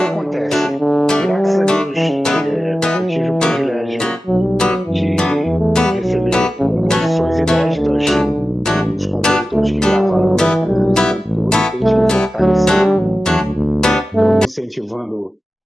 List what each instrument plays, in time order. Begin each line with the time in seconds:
0.06 euphonium E3
0.22 euphonium D3
0.51 steel-string acoustic guitar F#3 A3 D4
0.65 euphonium C#3
0.80 euphonium D3
1.09 steel-string acoustic guitar G3 A3 D4
1.23 euphonium F#3
1.37 euphonium G3
1.68 steel-string acoustic guitar G3 A3 D4
1.95 euphonium E3
2.10 euphonium C#3
2.25 steel-string acoustic guitar E3 G#3 B3
2.35 euphonium D3 E3
2.52 euphonium E3
2.82 steel-string acoustic guitar E3 G#3 B3
2.95 euphonium F#3
3.10 euphonium E3
3.41 steel-string acoustic guitar C#3 F#3 A#3
3.53 euphonium C#3
3.68 euphonium A#2
4.00 steel-string acoustic guitar C#3 F#3 A#3
4.26 tuba B1, euphonium F#3
4.41 euphonium G3
4.60 steel-string acoustic guitar D3 F#3 B3
4.72 euphonium F#3
4.85 tuba F#2, euphonium E3
5.18 steel-string acoustic guitar D3 F#3 B3
5.30 euphonium D3
5.44 tuba E2, euphonium E3
5.59 euphonium A3
5.75 steel-string acoustic guitar E3 G3 B3
5.86 euphonium G3
6.01 tuba B1, euphonium F#3
6.32 steel-string acoustic guitar E3 G3 B3
6.59 tuba A1, euphonium C#3
6.74 euphonium F#3
6.91 steel-string acoustic guitar E3 A3 C#4
7.02 euphonium E3
7.19 tuba E2
7.47 euphonium E3, steel-string acoustic guitar E3 A3 C#4
7.76 tuba D2, euphonium D3
8.07 tuba C#2, steel-string acoustic guitar F#3 A3 D4
8.36 tuba B1
8.66 tuba A1, steel-string acoustic guitar F#3 A3 D4
8.95 tuba G1
9.24 steel-string acoustic guitar G3 B3 D4
9.53 tuba D2, euphonium A3
9.82 steel-string acoustic guitar G3 B3 D4, euphonium G3
10.10 tuba G1, euphonium F#3
10.38 euphonium E3, steel-string acoustic guitar G3 B3 E4
10.67 tuba B1, euphonium G3
10.96 steel-string acoustic guitar G3 B3 E4
11.25 tuba A1
11.52 steel-string acoustic guitar A3 B3 E4
11.82 tuba C2, euphonium A3
12.09 euphonium G3, steel-string acoustic guitar A3 B3 E4
12.38 tuba D2, euphonium F#3
12.67 steel-string acoustic guitar F#3 A3 D4, euphonium G3
12.96 tuba A1, euphonium F#3
13.26 tuba E2, steel-string acoustic guitar F#3 A3 D4
13.40 tuba D2
13.55 tuba D2
13.83 steel-string acoustic guitar G3 B3 D4
14.13 tuba G2, euphonium A3
14.41 steel-string acoustic guitar G3 B3